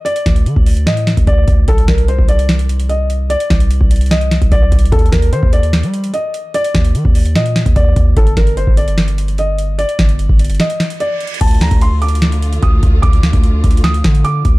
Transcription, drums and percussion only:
0.06 closed hi-hat
0.16 closed hi-hat
0.26 kick, snare, closed hi-hat
0.36 closed hi-hat
0.46 closed hi-hat
0.56 kick
0.66 open hi-hat
0.77 closed hi-hat
0.87 snare, closed hi-hat
0.97 closed hi-hat
1.07 snare, closed hi-hat
1.17 kick, closed hi-hat
1.27 kick, closed hi-hat
1.48 kick, closed hi-hat
1.68 kick, closed hi-hat
1.78 closed hi-hat
1.88 kick, snare, closed hi-hat
1.98 closed hi-hat
2.08 closed hi-hat
2.18 kick
2.29 closed hi-hat
2.39 closed hi-hat
2.49 snare, closed hi-hat
2.59 closed hi-hat
2.69 closed hi-hat
2.80 closed hi-hat
2.90 closed hi-hat
3.10 closed hi-hat
3.30 closed hi-hat
3.40 closed hi-hat
3.50 kick, snare, closed hi-hat
3.60 closed hi-hat
3.71 closed hi-hat
3.81 kick
3.91 closed hi-hat, open hi-hat
3.96 closed hi-hat
4.01 closed hi-hat
4.06 closed hi-hat
4.11 snare, closed hi-hat
4.21 closed hi-hat
4.31 snare, closed hi-hat
4.42 kick, closed hi-hat
4.52 kick, closed hi-hat
4.72 kick, closed hi-hat
4.79 closed hi-hat
4.85 closed hi-hat
4.92 kick, closed hi-hat
4.99 closed hi-hat
5.06 closed hi-hat
5.12 kick, snare, closed hi-hat
5.22 closed hi-hat
5.33 closed hi-hat
5.43 kick
5.53 closed hi-hat
5.63 closed hi-hat
5.73 snare, closed hi-hat
5.83 closed hi-hat
5.94 closed hi-hat
6.04 closed hi-hat
6.14 closed hi-hat
6.34 closed hi-hat
6.54 closed hi-hat
6.64 closed hi-hat
6.75 kick, snare, closed hi-hat
6.85 closed hi-hat
6.95 closed hi-hat
7.05 kick
7.15 open hi-hat
7.25 closed hi-hat
7.36 snare, closed hi-hat
7.46 closed hi-hat
7.56 snare, closed hi-hat
7.66 kick, closed hi-hat
7.76 kick, closed hi-hat
7.96 kick, closed hi-hat
8.17 kick, closed hi-hat
8.27 closed hi-hat
8.37 kick, snare, closed hi-hat
8.47 closed hi-hat
8.57 closed hi-hat
8.67 kick
8.77 closed hi-hat
8.88 closed hi-hat
8.98 snare, closed hi-hat
9.08 closed hi-hat
9.18 closed hi-hat
9.28 closed hi-hat
9.38 closed hi-hat
9.58 closed hi-hat
9.79 closed hi-hat
9.89 closed hi-hat
9.99 kick, snare, closed hi-hat
10.09 closed hi-hat
10.19 closed hi-hat
10.29 kick
10.39 closed hi-hat, open hi-hat
10.45 closed hi-hat
10.50 closed hi-hat
10.55 closed hi-hat
10.60 snare, closed hi-hat
10.70 closed hi-hat
10.80 snare, closed hi-hat
10.90 closed hi-hat
11.00 closed hi-hat
11.21 closed hi-hat
11.27 closed hi-hat
11.34 closed hi-hat
11.41 kick, closed hi-hat, crash
11.48 closed hi-hat
11.51 closed hi-hat
11.54 closed hi-hat
11.61 snare, closed hi-hat
11.71 kick, closed hi-hat
11.81 closed hi-hat
12.02 closed hi-hat
12.09 closed hi-hat
12.15 closed hi-hat
12.22 snare, closed hi-hat
12.32 closed hi-hat
12.42 closed hi-hat
12.53 closed hi-hat
12.62 kick, closed hi-hat
12.83 kick, closed hi-hat
13.03 kick, closed hi-hat
13.13 closed hi-hat
13.23 snare, closed hi-hat
13.33 kick, closed hi-hat
13.44 closed hi-hat
13.64 kick, closed hi-hat
13.71 closed hi-hat
13.77 closed hi-hat
13.84 snare, closed hi-hat
13.94 closed hi-hat
14.04 kick, snare, closed hi-hat
14.15 closed hi-hat
14.25 closed hi-hat
14.45 kick, closed hi-hat

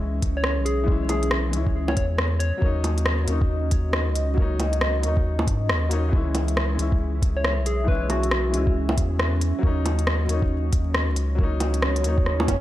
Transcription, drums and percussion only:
0.22 kick, closed hi-hat
0.44 cross-stick
0.66 closed hi-hat
0.88 kick
1.09 closed hi-hat, low bongo
1.23 closed hi-hat
1.31 cross-stick
1.53 closed hi-hat
1.67 kick
1.88 low bongo
1.97 kick, closed hi-hat
2.18 cross-stick
2.40 closed hi-hat
2.62 kick
2.84 closed hi-hat, low bongo
2.98 closed hi-hat
3.06 cross-stick
3.28 closed hi-hat
3.41 kick
3.71 kick, closed hi-hat
3.93 cross-stick
4.15 closed hi-hat
4.38 kick
4.60 closed hi-hat, low bongo
4.73 closed hi-hat
4.81 cross-stick
5.03 closed hi-hat
5.17 kick
5.39 low bongo
5.47 kick, closed hi-hat
5.69 cross-stick
5.91 closed hi-hat
6.13 kick
6.35 closed hi-hat, low bongo
6.48 closed hi-hat
6.57 cross-stick
6.79 closed hi-hat
6.92 kick
7.22 kick, closed hi-hat
7.44 cross-stick
7.66 closed hi-hat
7.88 kick
8.10 closed hi-hat, low bongo
8.23 closed hi-hat
8.31 cross-stick
8.54 closed hi-hat
8.67 kick
8.89 low bongo
8.97 kick, closed hi-hat
9.19 cross-stick
9.41 closed hi-hat
9.63 kick
9.86 closed hi-hat, low bongo
9.99 closed hi-hat
10.07 cross-stick
10.29 closed hi-hat
10.42 kick
10.73 kick, closed hi-hat
10.94 cross-stick
11.16 closed hi-hat
11.39 kick
11.60 closed hi-hat, low bongo
11.74 closed hi-hat
11.82 cross-stick
11.96 closed hi-hat
12.04 closed hi-hat
12.18 kick
12.26 cross-stick
12.40 low bongo
12.48 kick, closed hi-hat, low bongo

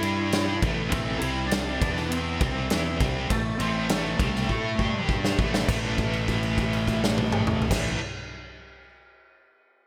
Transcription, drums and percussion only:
0.03 ride
0.32 snare, ride
0.62 kick, ride
0.92 kick, ride
1.22 ride
1.51 snare, ride
1.82 kick, ride
1.97 snare
2.12 ride
2.41 kick, ride
2.70 snare, ride
3.00 kick, ride
3.30 kick, ride
3.60 ride
3.89 snare, ride
4.19 kick, ride
4.36 snare
4.49 kick
4.79 kick
5.09 kick
5.25 snare
5.39 kick
5.54 snare
5.69 kick, crash
5.98 kick, crash
6.13 crash
6.28 kick, crash
6.43 crash
6.58 kick, crash
6.73 crash
6.87 kick, crash
7.04 snare
7.18 high tom
7.32 mid tom
7.47 mid tom
7.62 floor tom
7.71 kick, snare, crash

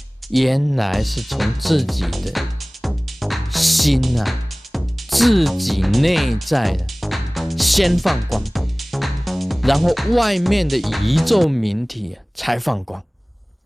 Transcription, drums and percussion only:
0.23 shaker
0.36 closed hi-hat, shaker
0.94 kick, closed hi-hat, crash, shaker
1.08 closed hi-hat
1.17 open hi-hat, shaker
1.31 closed hi-hat, shaker
1.41 kick, clap, closed hi-hat, shaker
1.55 closed hi-hat
1.65 open hi-hat, shaker
1.79 closed hi-hat, shaker
1.89 kick, closed hi-hat, shaker
2.02 clap, closed hi-hat
2.13 open hi-hat, shaker
2.27 closed hi-hat, shaker
2.36 kick, clap, closed hi-hat, shaker
2.50 closed hi-hat
2.60 open hi-hat, shaker
2.74 closed hi-hat, shaker
2.84 kick, closed hi-hat, shaker
2.98 closed hi-hat
3.08 open hi-hat, shaker
3.22 closed hi-hat, shaker
3.31 kick, clap, closed hi-hat, shaker
3.46 closed hi-hat
3.55 clap, open hi-hat, shaker
3.69 closed hi-hat, shaker
3.79 kick, closed hi-hat, shaker
3.93 closed hi-hat
4.03 open hi-hat, shaker
4.17 closed hi-hat, shaker
4.27 kick, clap, closed hi-hat, shaker
4.41 closed hi-hat
4.51 open hi-hat, shaker
4.65 closed hi-hat, shaker
4.74 kick, closed hi-hat, shaker
4.89 closed hi-hat
4.98 open hi-hat, shaker
5.12 closed hi-hat, shaker
5.22 kick, clap, closed hi-hat, shaker
5.36 closed hi-hat
5.46 open hi-hat, shaker
5.60 closed hi-hat, shaker
5.70 kick, closed hi-hat, shaker
5.83 clap, closed hi-hat
5.94 open hi-hat, shaker
6.08 closed hi-hat, shaker
6.17 kick, clap, closed hi-hat, shaker
6.31 closed hi-hat
6.41 open hi-hat, shaker
6.55 closed hi-hat, shaker
6.65 kick, closed hi-hat, shaker
6.79 closed hi-hat
6.89 open hi-hat, shaker
7.03 closed hi-hat, shaker
7.12 kick, clap, closed hi-hat, shaker
7.27 closed hi-hat
7.36 clap, open hi-hat, shaker
7.50 closed hi-hat, shaker
7.60 kick, closed hi-hat, shaker
7.74 closed hi-hat
7.84 open hi-hat, shaker
7.98 closed hi-hat, shaker
8.07 kick, clap, closed hi-hat, shaker
8.22 closed hi-hat
8.32 open hi-hat, shaker
8.46 closed hi-hat, shaker
8.55 kick, closed hi-hat, ride, shaker
8.69 closed hi-hat
8.79 open hi-hat, ride, shaker
8.93 closed hi-hat, shaker
9.03 kick, clap, closed hi-hat, ride, shaker
9.17 closed hi-hat
9.27 open hi-hat, ride, shaker
9.41 closed hi-hat, shaker
9.51 kick, closed hi-hat, ride, shaker
9.64 clap, closed hi-hat
9.75 open hi-hat, ride, shaker
9.88 closed hi-hat, shaker
9.98 kick, clap, closed hi-hat, ride, shaker
10.12 closed hi-hat
10.22 open hi-hat, ride, shaker
10.36 closed hi-hat, shaker
10.46 kick, closed hi-hat, ride, shaker
10.60 closed hi-hat
10.70 open hi-hat, ride, shaker
10.84 closed hi-hat, shaker
10.93 kick, clap, closed hi-hat, ride, shaker
11.08 closed hi-hat
11.17 clap, open hi-hat, ride, shaker
11.31 closed hi-hat, shaker

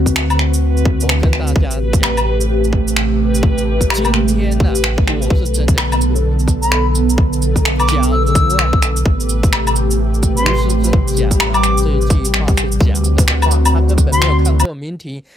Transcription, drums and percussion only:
0.06 kick, shaker
0.16 finger snap
0.30 low woodblock, shaker
0.39 finger snap
0.54 shaker
0.77 shaker
0.85 kick
1.00 shaker
1.09 finger snap
1.23 kick
1.33 finger snap
1.47 shaker
1.56 kick
1.71 shaker
1.93 kick, shaker
2.03 finger snap, low woodblock
2.17 low woodblock, shaker
2.41 shaker
2.64 shaker
2.73 kick
2.88 shaker
2.96 finger snap
3.35 shaker
3.43 kick
3.58 shaker
3.81 kick, shaker
3.90 finger snap, low woodblock
4.05 low woodblock, shaker
4.14 finger snap
4.28 shaker
4.51 shaker
4.60 kick
4.75 shaker
4.84 finger snap
4.98 kick
5.08 finger snap
5.22 shaker
5.30 kick
5.46 shaker
5.54 cabasa
5.68 kick, shaker
5.78 finger snap, low woodblock
5.92 cabasa, low woodblock, shaker
6.01 cabasa
6.16 shaker
6.39 shaker
6.48 kick, cabasa
6.63 shaker
6.72 finger snap
6.95 cabasa
7.10 shaker
7.18 kick
7.33 shaker
7.42 cabasa
7.56 kick, shaker
7.65 finger snap
7.80 low woodblock, shaker
7.89 finger snap, cabasa
8.03 shaker
8.27 shaker
8.35 kick, cabasa
8.50 cabasa, shaker
8.59 finger snap
8.73 kick
8.82 finger snap, cabasa
8.96 shaker
9.06 kick
9.20 shaker
9.29 cabasa
9.43 kick, shaker
9.53 finger snap, low woodblock
9.67 cabasa, low woodblock, shaker
9.76 cabasa
9.91 shaker
10.14 shaker
10.23 kick, cabasa
10.37 shaker
10.46 finger snap
10.70 cabasa
10.84 shaker
10.93 kick
11.08 shaker
11.17 cabasa
11.31 kick, shaker
11.40 finger snap, low woodblock
11.54 cabasa, low woodblock, shaker
11.63 finger snap, cabasa
11.78 shaker
12.01 shaker
12.10 kick, cabasa
12.25 cabasa, shaker
12.34 finger snap
12.48 kick, shaker
12.57 finger snap, cabasa
12.72 shaker
12.81 kick
12.95 shaker
13.04 cabasa
13.18 kick, shaker
13.28 finger snap
13.42 low woodblock, shaker
13.51 cabasa
13.65 low woodblock, shaker
13.89 shaker
13.98 kick, cabasa
14.13 shaker
14.22 finger snap
14.45 cabasa
14.60 low woodblock, shaker

